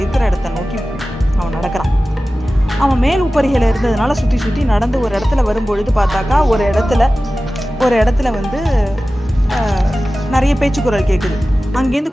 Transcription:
Already playing: analog synth pad D#3 G3 A#3 G4 D5, synth texture D#4 G4 D5, synth pluck D#5, downlifter
0.00 808-style bass D#1
0.14 808-style bass D#1, synth pluck G5, kick, closed hi-hat
0.35 closed hi-hat
0.56 synth pluck F5, closed hi-hat
0.77 synth pluck D#5, closed hi-hat
0.99 clap, closed hi-hat
1.20 808-style bass D#1, kick, closed hi-hat
1.42 closed hi-hat
1.53 cross-stick
1.63 synth pluck G5, closed hi-hat
1.84 808-style bass G#1, analog synth pad B2 G#3 D#4 G#4, synth texture B3 G#4, synth pluck G#5, kick, closed hi-hat
2.06 closed hi-hat
2.16 808-style bass B1, cross-stick
2.27 closed hi-hat
2.48 808-style bass G#1, kick, closed hi-hat
2.69 synth pluck G#5, clap, closed hi-hat
2.91 808-style bass G#1, synth pluck G5, kick, closed hi-hat
3.12 synth pluck F5, closed hi-hat
3.33 synth pluck D#5, closed hi-hat
3.54 808-style bass G#1, synth pluck G5, kick, closed hi-hat
3.76 closed hi-hat
3.97 synth pluck F5, closed hi-hat
4.17 808-style bass G#1, synth pluck D#5, kick, closed hi-hat
4.40 clap, closed hi-hat
4.61 808-style bass G#1, kick, closed hi-hat
4.82 closed hi-hat
4.93 cross-stick
5.03 closed hi-hat
5.14 closed hi-hat
5.24 808-style bass D#1, analog synth pad D#3 G3 A#3 G4 D5, synth texture D4 G4, synth pluck A#5, kick, closed hi-hat
5.46 closed hi-hat
5.58 cross-stick
5.67 closed hi-hat
5.89 808-style bass D#1, kick, closed hi-hat
6.09 synth pluck A#5, clap, closed hi-hat
6.31 808-style bass D#1, synth pluck G5, kick, closed hi-hat
6.52 synth pluck F5, closed hi-hat
6.63 808-style bass D#2
6.74 synth pluck D#5, closed hi-hat
6.79 808-style bass D#1
6.95 808-style bass D#1, synth pluck G5, kick, closed hi-hat
7.16 closed hi-hat
7.37 synth pluck F5, closed hi-hat
7.58 synth pluck D#5, closed hi-hat
7.80 clap, closed hi-hat
8.01 808-style bass D#1, kick, closed hi-hat
8.23 closed hi-hat
8.34 cross-stick
8.44 synth pluck G5, closed hi-hat
8.65 808-style bass G#1, analog synth pad B2 D#3 G#3 D#4 G#4, synth texture B3 G#4 D#5, synth pluck G#5, kick, closed hi-hat
8.87 closed hi-hat
8.97 808-style bass B1, cross-stick
9.08 closed hi-hat
9.29 808-style bass G#1, kick, closed hi-hat
9.50 synth pluck G#5, clap, closed hi-hat
9.72 808-style bass G#1, synth pluck G5, kick, closed hi-hat
9.93 synth pluck F5, closed hi-hat
10.14 synth pluck D#5, closed hi-hat
10.35 808-style bass G#1, synth pluck G5, kick, closed hi-hat
10.57 closed hi-hat
10.78 synth pluck F5, closed hi-hat
10.98 808-style bass G#1, synth pluck D#5, kick, closed hi-hat
11.21 clap, closed hi-hat
11.42 808-style bass G#1, kick, closed hi-hat
11.63 closed hi-hat
11.74 cross-stick
11.84 closed hi-hat

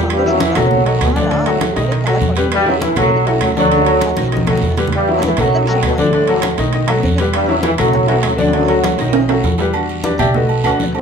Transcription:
Already playing: upright bass E2
0.10 trombone section G2 G3, high conga, high timbale, long guiro, claves
0.26 trombone section F#2 F#3, grand piano E3 E4 E5, high conga
0.40 grand piano E3 E4 E5, trombone section E3 E4, high conga, high timbale, short guiro
0.55 upright bass B1, trombone section F#2 F#3, grand piano F#3 F#4 A4, low conga, high timbale, short guiro, claves
0.71 high conga, low conga, long guiro
0.86 trombone section D#3 D#4, grand piano F#3 F#4 A4, high conga, high timbale
1.01 upright bass D2, trombone section B2 B3, high conga, high timbale, short guiro, claves
1.16 trombone section A2 A3, grand piano D3 D4 D5, high conga, short guiro
1.31 grand piano D3 D4 D5, high conga, high timbale, long guiro
1.45 grand piano F#3 F#4 A4, high conga, high timbale
1.61 high conga, high timbale, short guiro, claves
1.76 upright bass B1, grand piano D#3 D#4 D#5, high conga, high timbale, short guiro
1.91 grand piano D#3 D#4 D#5, high conga, high timbale, long guiro
2.06 grand piano F#3 F#4 A4, high conga, high timbale, claves
2.21 upright bass E2, high conga, short guiro
2.35 grand piano G3 G4 B4, high conga, high timbale, short guiro
2.50 trombone section G2 G3, high conga, high timbale, long guiro, claves
2.66 trombone section F#2 F#3, grand piano E3 E4 E5, high conga
2.80 grand piano E3 E4 E5, trombone section E3 E4, high conga, high timbale, short guiro
2.96 upright bass B1, trombone section F#2 F#3, grand piano F#3 F#4 A4, low conga, high timbale, short guiro, claves
3.11 high conga, long guiro
3.26 trombone section E3 E4, grand piano F#3 F#4 A4, high conga, high timbale
3.41 upright bass D2, trombone section F#2 F#3, high conga, high timbale, short guiro, claves
3.56 trombone section F#2 F#3, grand piano D3 D4 D5, high conga, short guiro
3.71 grand piano D3 D4 D5, high conga, high timbale, long guiro
3.86 grand piano F#3 F#4 A4, high conga, high timbale
4.01 high conga, high timbale, short guiro, claves
4.17 upright bass B1, grand piano D#3 D#4 D#5, high conga, high timbale, short guiro
4.32 grand piano D#3 D#4 D#5, high timbale, long guiro
4.37 high conga
4.47 grand piano F#3 F#4 A4, low conga, high timbale, claves
4.57 low conga
4.62 upright bass E2, low timbale, short guiro
4.77 grand piano G3 G4 B4, low conga, high timbale, short guiro
4.87 low conga
4.92 trombone section G2 G3, high conga, high timbale, long guiro, claves
5.08 trombone section F#2 F#3, grand piano E3 E4 E5, high conga
5.22 grand piano E3 E4 E5, trombone section E3 E4, high conga, high timbale, short guiro
5.37 upright bass B1, trombone section F#2 F#3, grand piano F#3 F#4 A4, low conga, high timbale, short guiro, claves
5.53 high conga, long guiro
5.67 trombone section D#3 D#4, grand piano F#3 F#4 A4, high conga, high timbale
5.83 upright bass D2, trombone section B2 B3, high conga, high timbale, short guiro, claves
5.98 trombone section A2 A3, grand piano D3 D4 D5, high conga, short guiro
6.13 grand piano D3 D4 D5, high conga, high timbale, long guiro
6.28 grand piano F#3 F#4 A4, high conga, high timbale
6.42 high conga, high timbale, short guiro, claves
6.57 upright bass B1, grand piano D#3 D#4 D#5, high conga, high timbale, short guiro
6.73 grand piano D#3 D#4 D#5, high conga, high timbale, long guiro
6.88 grand piano F#3 F#4 A4, high conga, high timbale, claves
7.03 upright bass E2, high conga, short guiro
7.18 grand piano G3 G4 B4, high conga, high timbale, short guiro
7.33 trombone section G2 G3, high conga, high timbale, long guiro, claves
7.48 trombone section F#2 F#3, grand piano E3 E4 E5, high conga
7.63 grand piano E3 E4 E5, trombone section E3 E4, high conga, high timbale, short guiro
7.78 upright bass B1, trombone section F#2 F#3, grand piano F#3 F#4 A4, low conga, high timbale, short guiro, claves
7.93 high conga, low conga, long guiro
8.08 trombone section E3 E4, grand piano F#3 F#4 A4, high conga, high timbale
8.23 upright bass D2, trombone section F#2 F#3, high conga, high timbale, short guiro, claves
8.38 trombone section F#2 F#3, grand piano D3 D4 D5, high conga, short guiro
8.53 grand piano D3 D4 D5, high conga, high timbale, long guiro
8.68 grand piano F#3 F#4 A4, high conga, high timbale
8.83 high conga, high timbale, short guiro, claves
8.98 upright bass B1, grand piano D#3 D#4 D#5, high conga, high timbale, short guiro
9.13 grand piano D#3 D#4 D#5, high conga, high timbale, long guiro
9.29 grand piano F#3 F#4 A4, high conga, high timbale, claves
9.43 upright bass E2, high conga, low timbale, short guiro
9.58 grand piano G3 G4 B4, high conga, low timbale, short guiro
9.73 grand piano G3 D4 F#4, high conga, low agogo, long guiro, claves
9.89 high conga, low agogo
10.04 grand piano D4 G4 B4 D5, high conga, low agogo, short guiro
10.19 upright bass B1, grand piano G4 D5 E5 G5, low conga, low agogo, short guiro, claves
10.34 grand piano A3 D#4 F#4 A4 B4 D#5, high conga, low conga, long guiro
10.49 high conga, low agogo
10.64 upright bass D2, grand piano F#4 B4 D#5 F#5, high conga, low agogo, short guiro, claves
10.79 high conga, short guiro
10.94 grand piano A3 D4 F#4, high conga, low agogo, long guiro

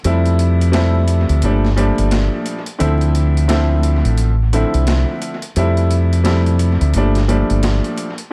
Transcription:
0.04 fingered electric bass F2, upright piano C3 F3 G3 A3 E4, closed hi-hat
0.26 closed hi-hat
0.39 closed hi-hat
0.61 closed hi-hat
0.72 upright piano C3 F3 G3 A3 E4, snare, closed hi-hat
1.08 closed hi-hat
1.29 fingered electric bass D2, closed hi-hat
1.42 fingered electric bass G1, upright piano A#2 F3 G3 A3 D4, closed hi-hat
1.64 snare
1.76 upright piano A#2 F3 G3 A3 D4, closed hi-hat
1.98 fingered electric bass G1, closed hi-hat
2.11 snare, closed hi-hat
2.46 closed hi-hat
2.66 closed hi-hat
2.79 fingered electric bass D2, upright piano D3 F3 A3 C4 E4, closed hi-hat
3.01 closed hi-hat
3.15 closed hi-hat
3.37 closed hi-hat
3.48 upright piano D3 F3 A3 C4 E4, snare, closed hi-hat
3.83 closed hi-hat
4.05 fingered electric bass A1, closed hi-hat
4.18 closed hi-hat
4.53 upright piano D3 F3 A3 C4 E4, closed hi-hat
4.74 fingered electric bass C2, closed hi-hat
4.87 snare, closed hi-hat
5.22 closed hi-hat
5.42 closed hi-hat
5.56 fingered electric bass F2, upright piano C3 F3 G3 A3 E4, closed hi-hat
5.77 closed hi-hat
5.91 closed hi-hat
6.13 closed hi-hat
6.24 upright piano C3 F3 G3 A3 E4, snare, closed hi-hat
6.46 closed hi-hat
6.59 closed hi-hat
6.81 fingered electric bass D2, closed hi-hat
6.94 fingered electric bass G1, upright piano A#2 F3 G3 A3 D4, closed hi-hat
7.15 snare, closed hi-hat
7.28 upright piano A#2 F3 G3 A3 D4, closed hi-hat
7.50 fingered electric bass G1, closed hi-hat
7.63 snare, closed hi-hat
7.84 closed hi-hat
7.98 closed hi-hat
8.18 closed hi-hat

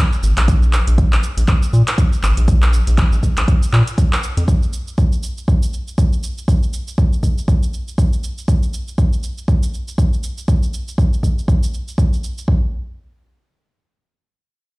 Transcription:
0.13 shaker
0.23 analog synth bass G#1, shaker
0.37 analog synth bass A#1, clap, closed hi-hat, shaker
0.48 kick, closed hi-hat, shaker
0.63 shaker
0.73 clap, shaker
0.87 analog synth bass A#1, closed hi-hat, shaker
0.98 kick, closed hi-hat, shaker
1.12 analog synth bass A#1, clap, shaker
1.23 shaker
1.37 analog synth bass A#1, closed hi-hat, shaker
1.48 kick, clap, closed hi-hat, shaker
1.63 shaker
1.73 analog synth bass A#2, shaker
1.88 clap, closed hi-hat, shaker
1.98 kick, closed hi-hat, shaker
2.13 shaker
2.23 analog synth bass G#1, clap, shaker
2.37 analog synth bass A#1, closed hi-hat, shaker
2.48 kick, closed hi-hat, shaker
2.62 clap, shaker
2.73 shaker
2.87 analog synth bass A#1, closed hi-hat, shaker
2.98 kick, clap, closed hi-hat, shaker
3.12 analog synth bass A#1, shaker
3.23 kick, shaker
3.37 analog synth bass A#1, clap, closed hi-hat, shaker
3.48 kick, closed hi-hat, shaker
3.63 shaker
3.73 analog synth bass A#2, clap, shaker
3.87 closed hi-hat, shaker
3.98 kick, closed hi-hat, shaker
4.13 clap, shaker
4.23 shaker
4.37 analog synth bass F2, closed hi-hat, shaker
4.48 kick, shaker
4.63 shaker
4.73 shaker
4.88 shaker
4.98 kick, shaker
5.12 shaker
5.23 shaker
5.38 shaker
5.48 kick, shaker
5.63 shaker
5.73 shaker
5.88 shaker
5.98 kick, shaker
6.13 shaker
6.23 shaker
6.38 shaker
6.48 kick, shaker
6.63 shaker
6.73 shaker
6.88 shaker
6.98 kick, shaker
7.13 shaker
7.23 kick, shaker
7.38 shaker
7.48 kick, shaker
7.63 shaker
7.73 shaker
7.88 shaker
7.98 kick, shaker
8.13 shaker
8.24 shaker
8.38 shaker
8.48 kick, shaker
8.63 shaker
8.74 shaker
8.88 shaker
8.98 kick, shaker
9.13 shaker
9.23 shaker
9.38 shaker
9.48 kick, shaker
9.63 shaker
9.74 shaker
9.88 shaker
9.98 kick, shaker
10.13 shaker
10.23 shaker
10.38 shaker
10.48 kick, shaker
10.63 shaker
10.74 shaker
10.88 shaker
10.98 kick, shaker
11.13 shaker
11.23 kick, shaker
11.38 shaker
11.48 kick, shaker
11.63 shaker
11.74 shaker
11.88 shaker
11.98 kick, shaker
12.13 shaker
12.24 shaker
12.38 shaker
12.48 kick

